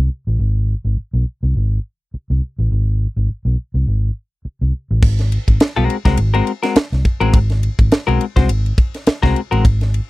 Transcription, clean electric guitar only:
5.76 G#3 C4 F#4 A#4
6.05 G#3 C4 F#4 A#4
6.34 G#3 C4 F#4 A#4
6.63 G#3 C4 F#4 A#4
7.20 G#3 C4 F#4 A#4
8.07 G#3 C4 F#4 A#4
8.36 G#3 C4 F#4 C5
9.23 G#3 C4 F#4 A#4
9.51 G#3 C4 F#4 A#4

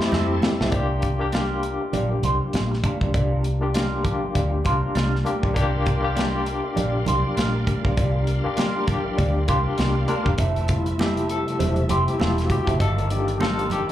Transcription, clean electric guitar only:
0.00 muted clean electric guitar stroke
0.12 C4 E4 A4
0.43 muted clean electric guitar stroke
0.61 C4 E4 A4
0.73 D4 F4 A#4
1.20 muted clean electric guitar stroke
1.33 D4 F4 A#4
1.64 muted clean electric guitar stroke
1.81 muted clean electric guitar stroke
1.93 D4 F4 A#4
2.12 muted clean electric guitar stroke
2.24 D4 F4 C5
2.41 muted clean electric guitar stroke
2.54 muted clean electric guitar stroke
2.71 muted clean electric guitar stroke
2.85 D4 F4 A#4
3.02 D4 F4 A#4
3.15 D4 F4 A#4
3.62 muted clean electric guitar stroke
3.75 D4 F4 A#4
4.05 muted clean electric guitar stroke
4.23 muted clean electric guitar stroke
4.35 D4 F4 A#4
4.53 muted clean electric guitar stroke
4.65 D4 F4 C5
4.83 muted clean electric guitar stroke
4.95 D4 F4 A#4
5.26 muted clean electric guitar stroke
5.43 D4 F4 A#4
5.56 D4 F4 A#4
6.04 muted clean electric guitar stroke
6.16 C#4 E4 A4
6.28 D4 F4 A#4
6.46 muted clean electric guitar stroke
6.63 muted clean electric guitar stroke
6.76 D4 F4 A#4
6.94 muted clean electric guitar stroke
7.07 D4 F4 C5
7.24 muted clean electric guitar stroke
7.37 D4 F4 A#4
7.67 muted clean electric guitar stroke
7.85 D4 F4 A#4
7.97 D4 F4 A#4
8.45 muted clean electric guitar stroke
8.57 D4 F4 A#4
8.87 muted clean electric guitar stroke
9.05 muted clean electric guitar stroke
9.18 D4 F4 A#4
9.35 muted clean electric guitar stroke
9.48 D4 F4 C5
9.65 muted clean electric guitar stroke
9.78 muted clean electric guitar stroke
9.95 muted clean electric guitar stroke
10.08 D4 F4 A#4
10.26 muted clean electric guitar stroke
10.38 C4 E4 A4
10.86 muted clean electric guitar stroke
11.00 C4 E4 A4
11.29 muted clean electric guitar stroke
11.46 muted clean electric guitar stroke
11.59 C4 E4 A4
11.77 muted clean electric guitar stroke
11.89 C4 E4 C5
12.06 muted clean electric guitar stroke
12.19 C4 E4 A4
12.49 muted clean electric guitar stroke
12.67 C4 E4 A4
12.79 D#4 F4 A#4
13.27 muted clean electric guitar stroke
13.40 D#4 F4 A#4
13.69 muted clean electric guitar stroke
13.87 muted clean electric guitar stroke

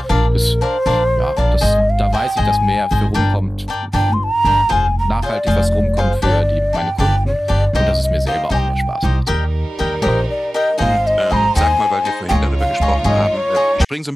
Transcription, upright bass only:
0.10 A#1
0.86 A#1
1.38 A#1
1.63 G#1
2.39 G#1
2.91 G#1
3.16 G1
3.94 G1
4.44 G1
4.71 F1
5.47 F1
5.98 F#1
6.23 G1
6.98 G1
7.50 G1
7.73 C2
8.51 C2
9.03 C2
9.29 D#2
9.80 D#2
10.06 A#1
10.80 G#1
11.32 G#1
11.56 D#2
12.31 C#2
12.80 C#2
13.05 G#1
13.80 D#2

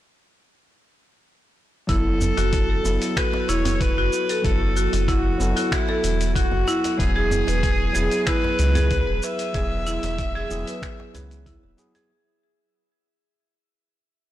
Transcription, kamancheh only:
1.89 A4
3.17 B4
3.49 C#5
3.81 B4
4.44 A4
5.08 F#4
5.73 E4
6.36 F#4
7.00 G#4
8.28 B4
9.23 E5

